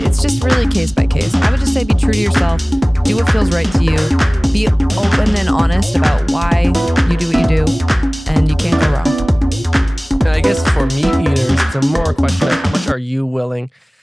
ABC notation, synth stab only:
X:1
M:4/4
L:1/16
Q:"Swing 16ths" 1/4=130
K:Clyd
V:1 name="Synth stab"
z16 | z16 | z16 | z8 z2 [B,EB] z4 [B,Ee] |
z8 z3 [B,Ed] z2 [B,Ed]2 | z8 z2 [B,EB] z4 [B,Ee] | z8 z3 [B,Ed] z4 |]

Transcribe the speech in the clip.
It's just really case by case. I would just say be true to yourself. Do what feels right to you. Be open and honest about why you do what you do, and you can't go wrong. I guess for meat eaters, it's a more question of how much are you willing?